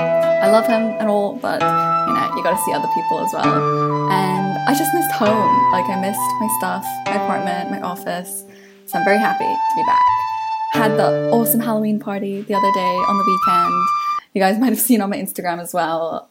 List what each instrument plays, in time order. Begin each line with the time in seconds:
Already playing: guzheng D3 E3, dizi E5
0.00 guzheng B3
0.23 guzheng E4
0.46 guzheng G4
0.69 guzheng B4
1.60 guzheng E3, dizi E6
2.08 dizi D6
2.31 dizi B5
2.53 dizi A5
3.43 guzheng D3, dizi D6
3.53 dizi E6
3.59 dizi D6
3.91 dizi B5
4.15 dizi A5
4.37 dizi G5
5.21 dizi D6
5.26 guzheng B2, dizi B5
5.71 dizi A5
5.92 dizi G5
6.18 dizi B5
6.34 dizi B5
6.41 dizi A5
6.84 dizi G5
7.06 guzheng G3, dizi G5
8.93 dizi G5
9.40 dizi A5
9.85 dizi B5
10.09 dizi A5
10.74 guzheng D3, dizi D5
12.54 dizi B5
12.98 dizi D6
13.43 dizi E6
13.65 dizi D6